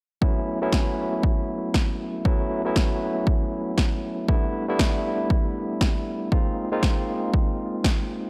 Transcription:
0.21 F#3 A3 B3 C#4 E4, kick
0.61 F#3 A3 B3 C#4 E4
0.73 kick, snare
1.23 kick
1.74 kick, snare
2.25 F#3 A3 B3 C#4 E4, kick
2.65 F#3 A3 B3 C#4 E4
2.76 kick, snare
3.27 kick
3.78 kick, snare
4.28 G3 A3 B3 D4 E4, kick
4.68 G3 A3 B3 D4 E4
4.79 kick, snare
5.30 kick
5.81 kick, snare
6.32 G#3 A#3 C4 D#4 F4, kick
6.71 G#3 A#3 C4 D#4 F4
6.83 kick, snare
7.34 kick
7.84 kick, snare

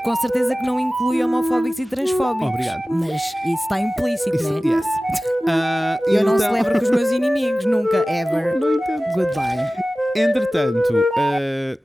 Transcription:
Already playing: G5
0.10 A#5
0.28 B4
0.51 G5
0.72 A5
0.92 B5
1.12 E4
2.01 F#4
2.24 A5
2.45 F#5
2.67 G5
2.88 E4
3.10 F#5
3.32 G5
3.54 A5
3.75 F#5
3.97 D5
4.19 B4
4.41 G4
4.62 E4
4.83 A5
5.03 F#5
5.24 B4
5.42 E4
5.62 G5
5.82 F#5
6.01 B4
6.21 G4
6.42 F#5
6.63 D5
6.82 B4
7.00 C5
7.21 D5
7.41 C5
7.63 B4
7.83 A4
8.06 G5
8.24 E5
8.43 C5
8.61 A4
8.80 F#5
8.99 E5
9.18 C5
9.36 G5
9.56 E5
9.76 F#5
9.97 C5
10.16 D5
10.35 C5
10.53 A4
10.73 B4
10.92 A#4
11.12 A#5
11.32 F#5

